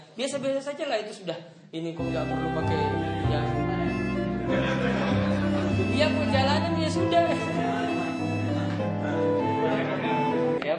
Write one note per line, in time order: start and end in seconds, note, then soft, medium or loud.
1.99 3.19 C2 soft
1.99 3.26 E3 soft
1.99 3.25 G4 soft
1.99 2.32 E5 medium
2.30 2.80 C4 soft
2.30 2.63 G5 soft
2.62 3.11 G2 soft
2.62 2.93 A5 medium
2.93 3.23 E4 soft
2.93 3.53 G5 medium
3.23 4.44 B1 soft
3.23 3.56 D3 soft
3.23 4.47 F4 soft
3.54 3.86 F3 soft
3.54 4.04 D4 soft
3.54 3.62 F5 soft
3.84 4.35 B2 soft
3.84 4.46 G3 soft
3.84 4.15 E5 soft
4.16 4.48 F4 soft
4.16 4.24 D5 soft
4.46 5.67 C2 soft
4.46 5.73 G3 soft
4.46 5.12 E4 soft
4.46 4.78 C5 medium
4.78 5.29 C4 soft
4.78 4.86 B4 soft
5.10 5.59 G2 soft
5.10 5.73 D4 soft
5.10 5.40 C5 medium
5.41 5.90 E4 soft
5.41 5.70 D5 medium
5.70 6.21 G2 soft
5.70 6.34 A3 soft
5.70 6.35 C4 soft
5.70 6.61 E5 medium
6.02 6.51 C4 soft
6.32 6.82 G2 soft
6.32 6.65 G3 soft
6.32 6.94 E4 soft
6.64 6.97 F3 soft
6.64 6.95 E4 soft
6.95 8.14 A2 soft
6.95 8.17 E3 soft
6.95 7.58 E4 soft
6.95 7.27 C5 medium
7.25 7.75 C4 soft
7.25 7.57 E5 medium
7.56 8.06 E3 soft
7.56 8.20 C4 soft
7.56 7.89 F5 medium
7.88 8.18 E4 soft
7.88 8.50 E5 medium
8.18 9.36 G#2 soft
8.18 8.47 E3 soft
8.18 8.78 B3 soft
8.49 8.80 F3 soft
8.49 8.97 D4 soft
8.49 8.78 D5 medium
8.78 9.38 E3 soft
8.78 9.27 G#3 soft
8.78 9.41 D4 soft
8.78 8.87 C5 medium
9.09 9.39 E4 soft
9.09 9.41 B4 medium
9.38 10.58 A2 soft
9.38 10.58 D3 soft
9.38 10.02 C4 soft
9.38 9.70 A4 medium
9.70 10.19 C4 soft
9.70 9.78 G#4 medium
10.01 10.49 E3 soft
10.01 10.58 B3 soft
10.01 10.32 A4 medium
10.31 10.58 E4 soft
10.31 10.58 B4 medium